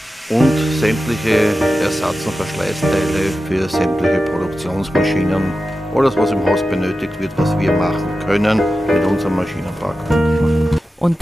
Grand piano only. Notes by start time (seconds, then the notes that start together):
0.40 D#2 D#3 D#4 G4 A#4 D5
1.31 D#4 G4 A#4 D5
1.61 D#4 G4 A#4 D5
2.82 D#2 D#3 D#4 G4 A#4 D5
3.73 D#4 G4 A#4 F5
4.03 D#4 G4 A#4 D5
4.95 G#1 G#2 D#4 G#4 B4 D#5
6.17 D#4 G#4 B4 F5
6.46 D#4 G#4 B4 D#5
7.38 G#1 G#2
7.68 D#4 G#4 B4 D#5
8.58 D#4 G#4 B4 F5
8.88 D#4 G#4 B4 D5
10.10 A#3 A#4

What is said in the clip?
und sämtliche Ersatz- und Verschleißteile für sämtliche Produktionsmaschinen alles, was im Haus benötigt wird, was wir machen können, mit unserem Maschinenpark macht man. Und